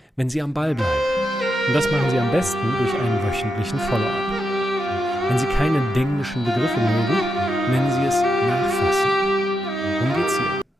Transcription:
0.56 C3
0.78 C5
0.87 C5
1.16 G3
1.41 A#4
1.50 A#4
1.78 G3
2.02 F4
2.12 F4
2.23 G4
2.32 G4
2.40 G2
2.86 F#4
3.02 C3 F4
3.65 G3
3.77 F4
3.85 F4 G4
3.96 G4
4.27 G3
4.32 A#4
4.39 G4
4.50 G4
4.78 F4
4.88 G2 F4
5.12 F#4
5.22 G4
5.27 G4
5.49 C3
6.12 G3
6.45 F4
6.55 D#4 F4
6.70 G3 D#4
6.75 F4
6.87 D#4
6.98 F4
7.09 F4 G4
7.20 F4
7.32 F4
7.37 G2
7.45 D#4 F4
7.59 D#4
7.77 F4
7.90 F4
7.98 C3
8.24 G4
8.34 G4
8.49 F4
8.60 G3 F4
8.71 G4
8.81 G4
9.21 G3
9.63 F4
9.68 D#4
9.82 G2 D#4
10.06 F4
10.15 G4
10.21 A#4
10.28 G4
10.47 C3

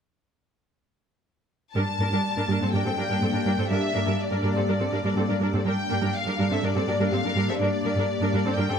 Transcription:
1.75 G2 G3 A#3 D4 G4 A#4 D5 A5
1.99 G2 A#3 D4 A#4
2.11 G2 G3 D4 A#4
2.36 G2 D4 A#4
2.48 G2 G3 D4 A#4
2.60 G2 C4 D4 A4
2.73 G2 G3 D4 A#4 G5
2.85 G2 C4 G4 A4
2.98 G2 D4 G4 A#4
3.10 G2 G3 D4 A#4
3.22 G2 C4 G4 A4
3.34 G2 D4 A#4
3.46 G2 G3 D4 A#4
3.58 G2 A#3 C4 A4
3.70 G2 G3 D4 A#4 E5
3.94 G2 A#3 D4 A#4
4.06 G2 G3 D4 A#4
4.21 D5
4.31 G2 D4 A#4
4.43 G2 G3 D4 A#4
4.55 G2 C4 D4 A4
4.68 G2 G3 D4 A#4
4.80 G2 C4 G4 A4
4.92 G2 D4 G4 A#4
5.04 G2 G3 D4 A#4
5.16 G2 C4 G4 A4
5.28 G2 D4 A#4
5.40 G2 G3 D4 A#4
5.53 G2 A#3 C4 A4
5.65 G2 G3 A#3 D4 G4 A#4 D5 G5
5.90 G2 A#3 D4 A#4
6.02 G2 G3 D4 A#4
6.15 F5
6.27 G2 D4 A#4
6.39 G2 G3 D4 A#4
6.51 G2 C4 D4 A4 E5
6.63 G2 G3 D4 A#4 D5
6.75 G2 C4 G4 A4
6.87 G2 D4 G4 A#4
6.99 G2 G3 D4 A#4
7.12 G2 C4 G4 A4 F5
7.24 G2 D4 A#4
7.35 G2 G3 D4 A#4
7.47 G2 A#3 C4 A4 E5
7.59 G2 G3 D4 A#4 D5
7.84 G2 A#3 D4 A#4
7.96 G2 G3 D4 A#4
8.21 G2 D4 A#4
8.33 G2 G3 D4 A#4
8.45 G2 C4 D4 A4
8.57 G2 G3 D4 A#4 G5
8.69 G2 C4 G4 A4

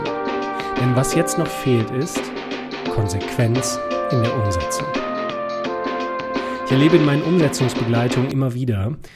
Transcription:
Already playing: G1 D3 A#3 D4 G4 C5
0.05 D4 G4 A#4, kick, closed hi-hat, tambourine
0.25 snare, tambourine
0.42 closed hi-hat
0.60 D2, kick, tambourine
0.76 snare, closed hi-hat, tambourine
0.97 tambourine
1.11 D4 G4 C5, closed hi-hat
1.31 tambourine
1.46 kick, open hi-hat, tambourine
1.66 tambourine
1.80 G1, kick, closed hi-hat
2.01 tambourine
2.15 snare, closed hi-hat, tambourine
2.35 snare, tambourine
2.51 G1, snare, closed hi-hat
2.71 snare, tambourine
2.85 C3 A3 C4 F4 A4, kick, closed hi-hat, tambourine
3.05 tambourine
3.21 snare, closed hi-hat
3.39 D2, kick, tambourine
3.54 D5, snare, closed hi-hat, tambourine
3.75 tambourine
3.89 C4 F4 C5, closed hi-hat
4.10 tambourine
4.24 C5, closed hi-hat, tambourine
4.45 tambourine
4.60 G1, closed hi-hat
4.79 kick, tambourine
4.94 F1 D#5, snare, closed hi-hat, tambourine
5.15 snare, tambourine
5.29 D5, kick, closed hi-hat
5.49 tambourine
5.64 C4 F4 A4 C5, kick, closed hi-hat, tambourine
5.84 snare, tambourine
6.00 closed hi-hat
6.19 D2, kick, tambourine
6.34 snare, closed hi-hat, tambourine
6.55 tambourine
6.70 C4 F4 C5, snare, closed hi-hat
6.79 snare, closed hi-hat
6.89 snare, closed hi-hat, tambourine
6.97 snare, closed hi-hat
7.04 kick, open hi-hat, tambourine
7.24 tambourine
7.39 G1, snare, closed hi-hat
7.59 snare, closed hi-hat, tambourine
7.75 snare, closed hi-hat, tambourine
7.94 snare, closed hi-hat, tambourine
8.09 G1, snare, closed hi-hat

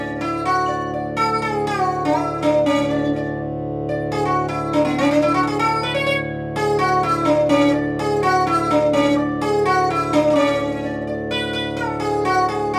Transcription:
Already playing: D2 A2 C#4 D5
0.21 E4
0.45 F#4
0.68 D5
0.94 D5
1.17 A4
1.42 G#4
1.67 F#4
2.05 E4
2.43 D4
2.66 D2 A2 C#4
2.90 D5
3.16 D5
3.89 D5
4.12 G#4
4.25 F#4
4.48 E4
4.73 D4
4.85 B3
4.98 C#4
5.11 D4
5.22 E4
5.34 F#4
5.43 A4
5.47 G#4
5.59 A4
5.83 B4
5.94 C#5
6.06 C#5
6.56 G#4
6.79 F#4
7.03 E4
7.25 D4
7.49 C#4
7.73 D5
7.99 G#4
8.23 F#4
8.47 E4
8.71 D4
8.93 C#4
9.18 D5
9.41 G#4
9.65 F#4
9.90 E4
10.13 D4
10.30 D4
10.35 D2 A2 C#4 D5
10.84 D5
11.07 D5
11.31 B4
11.53 B4
11.77 A4
12.00 G#4
12.25 F#4
12.49 G#4
12.74 F#4

